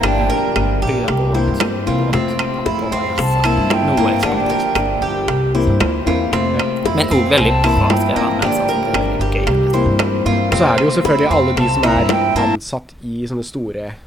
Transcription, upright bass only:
X:1
M:4/4
L:1/16
Q:1/4=114
K:Cmix
V:1 name="Upright bass" clef=bass
G,,,2 z2 G,,,2 B,,,2 C,,3 G,,3 C,,2 | F,,2 z2 F,,2 F,,2 C,,3 G,,3 G,,2 | G,,,2 z2 G,,,2 G,,,2 C,,3 G,, D,,2 E,,2 | F,,2 z2 F,,2 F,,2 C,,3 G,,3 G,,2 |
G,,,2 z2 G,,,2 G,,,2 C,,3 G,,3 G,,2 | F,,2 z2 F,,2 F,,2 C,,3 G,,3 G,,2 |]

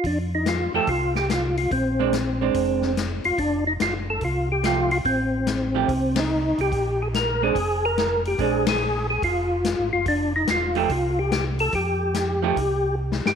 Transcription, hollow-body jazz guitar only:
X:1
M:4/4
L:1/8
Q:"Swing" 1/4=144
K:Bb
V:1 name="Hollow-body jazz guitar"
z3 [F,A,EG] z4 | z [_A,CD] z [A,CD]3 z2 | z6 [F,A,EG] z | z3 [F,A,EG] z4 |
z3 [_A,CD] z4 | [_A,CD] z6 z | z3 [F,A,EG] z4 | z3 [F,A,EG] z4 |]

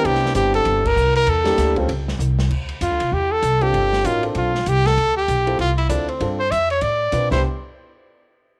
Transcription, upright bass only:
X:1
M:4/4
L:1/8
Q:"Swing" 1/4=195
K:Ddor
V:1 name="Upright bass" clef=bass
C,,2 G,,,2 G,,,2 C,,2 | E,,2 D,,2 _D,,2 C,,2 | D,,2 (3F,, D,, C,, E,,2 C,,2 | G,,,2 A,,,2 B,,,2 C,,2 |
D,,2 B,,,2 C,,2 D,,2 | G,,2 F,,2 A,,2 B,, C,, | z8 |]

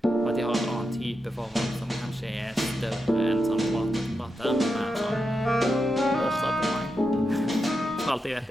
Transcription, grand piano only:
X:1
M:4/4
L:1/8
Q:"Swing" 1/4=118
K:Cmix
V:1 name="Grand piano"
[B,DFA]3 z4 z | z4 [B,DEA]3 z | z [CDGA] z4 [CDGc]2 | z3 [A,^C^D^G]3 z2 |]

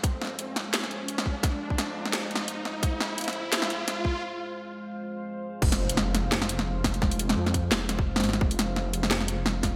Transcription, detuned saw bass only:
X:1
M:4/4
L:1/8
Q:"Swing 16ths" 1/4=172
K:Fm
V:1 name="Detuned saw bass" clef=bass
F,,,6 F,,,2- | F,,,2 F,,2 F,,,3 A,,, | F,,,6 F,,,2 | z8 |
F,,,6 F,,,2- | F,,,2 F,,2 F,,,3 A,,, | F,,,6 F,,,2 |]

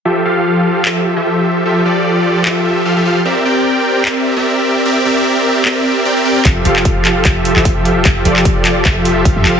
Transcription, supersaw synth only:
X:1
M:4/4
L:1/16
Q:"Swing 16ths" 1/4=150
K:F
V:1 name="Supersaw synth"
[F,FGAe]2 [F,FGAf]6 [F,FGAe]3 [F,FGAe]4- [F,FGAe] | [F,FGAe]2 [F,FGAd]6 [F,FGAe]4 [F,FGAf] [F,FGAe] [F,FGAf] z | [CGBde]2 [CGBdg]6 [CGBde]3 [CGBde]4- [CGBde] | [CGBde]2 [CGBde]6 [CGBde]4 [CGBdg] [CGBde] [CGBdg] z |
[F,FGAe]2 [F,FGAf]6 [F,FGAe]3 [F,FGAe]4- [F,FGAe] | [F,FGAe]2 [F,FGAd]6 [F,FGAe]4 [F,FGAf] [F,FGAe] [F,FGAf] z |]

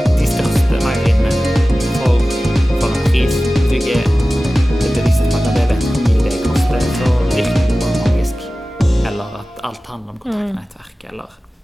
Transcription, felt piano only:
X:1
M:4/4
L:1/16
Q:"Swing 16ths" 1/4=120
K:Bbm
V:1 name="Felt piano"
[A,CDF]4- [A,CDF] [A,CDF] z3 [A,CDF] z3 [A,CDF] z2 | [A,CDF]4- [A,CDF] [A,CDF] z3 [A,CDF] z3 [A,CDF] z2 | [_CE_FA]4- [CEFA] [CEFA] z3 [CEFA] z3 [CEFA] z2 | [DFGB]4- [DFGB] [DFGB] z3 [DFGB] z3 [DFGB] z2 |
[A,CDF] z4 z [A,CDF]2 z8 |]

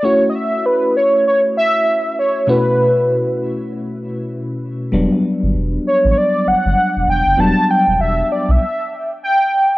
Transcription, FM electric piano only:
X:1
M:4/4
L:1/8
Q:"Swing 16ths" 1/4=98
K:Edor
V:1 name="FM electric piano"
[A,CEF]8 | [B,,A,CEF]8 | [F,G,B,D]8 | [F,G,B,D]4 z4 |]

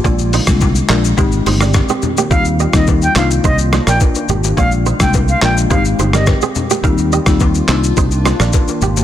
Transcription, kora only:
X:1
M:4/4
L:1/16
Q:1/4=106
K:Eb
V:1 name="Kora"
[Fd] z [Ec] z3 [DB] z [Ec] z [Ec] [DB] z [CA] z [B,G] | [Bf] z [Ge] z3 [Ec] z [Ec] z [Ec] [DB] z2 [B,G] z | [Fd] z [Ec] z3 [DB] z [Ec] z [Ec] [DB] z [CA] z [B,G] | [Bf] z [Ge] z3 [Ec] z [Ec] z [Ec] [DB] z2 [B,G] z |]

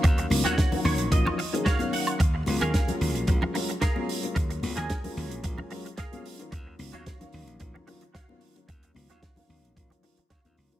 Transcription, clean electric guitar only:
X:1
M:4/4
L:1/16
Q:"Swing 16ths" 1/4=111
K:Gb
V:1 name="Clean electric guitar"
z3 [Gdg]3 d2 e4 [Gdf]2 g2 | z3 [ABf]3 z6 [ABf]2 z2 | z3 [ABa]3 z6 [ABf]2 z2 | z3 [Gdf]3 z6 [Gdf]2 z2 |
z3 [Gdf]3 z6 [Gdf]2 z2 |]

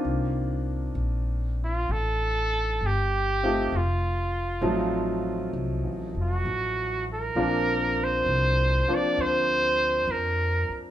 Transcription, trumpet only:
X:1
M:4/4
L:1/8
Q:"Swing" 1/4=66
K:Cdor
V:1 name="Trumpet"
z3 F A2 G2 | F4 z _G2 B- | B c2 d c2 B z |]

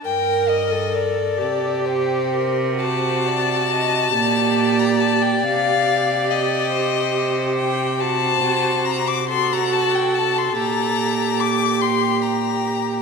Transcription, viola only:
X:1
M:6/8
L:1/16
Q:3/8=47
K:Gm
V:1 name="Viola"
B3 A3 G6 | _G6 =G6 | G12 | ^F6 F6 |
G12 |]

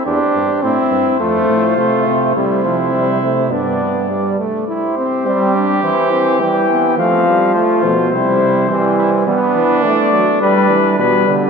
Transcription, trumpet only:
X:1
M:4/4
L:1/8
Q:1/4=104
K:C
V:1 name="Trumpet"
G2 E2 F4 | E4 D3 z | G8 | C2 F2 E2 C E |
D4 D3 z |]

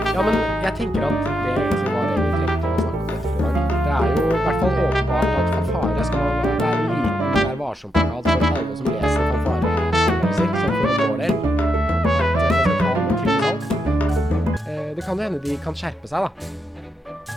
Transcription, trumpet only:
X:1
M:4/4
L:1/8
Q:1/4=198
K:Gdor
V:1 name="Trumpet"
G _E4 z E2 | F2 G2 A2 G2 | G E2 z3 ^C2 | F2 G2 A2 G2 |
G _E4 z E2 | F2 G A2 F2 E | G z3 E z E E | [K:A] z3 G A D F A |
G A F ^D E =G B =d | c z3 e3 c | B d e c B D =F A | G z6 z |]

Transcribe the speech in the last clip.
Ja, men jeg tenker at det egentlig var det vi trengte å snakke om dette for i dag. Det er jo i hvert fall åpenbart at fanfare skal man være en liten Vær varsom-plakat for alle som leser fanfareanmeldelser, som for vår del. At eh, man skal ta det med en klype salt. Eh, det kan jo hende de kan skjerpe seg, da.